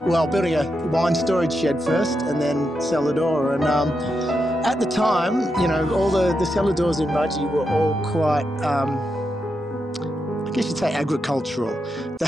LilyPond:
\new Staff \with { instrumentName = "Grand piano" } { \time 4/4 \key e \lydian \tempo 4 = 59 << { fis''4 e''4 cis''4 b'4 | dis''8. e''8. fis''8 b''8. ais''8. g''8 | g''4 gis''2 r8 cis''8 | } \\ { e,16 b16 e'16 gis'16 e'16 b16 e'16 b16 b,16 b16 e'16 gis'16 e'16 b16 e'16 b16 | dis,16 b16 fis'16 b16 b'16 fis'16 b'16 fis'16 cis,16 ais16 e'16 ais'16 dis,16 g16 cis'16 ais'16 | gis,16 gis16 b16 b'16 gis'16 b'16 gis'16 b16 dis16 gis16 b16 b'16 gis'16 b'16 gis'16 b16 | } >> }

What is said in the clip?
Well, building a wine storage shed first and then cellar door. And um, at the time, you know, all the, the cellar doors in Mudgee were all quite, um, guess you'd say agricultural.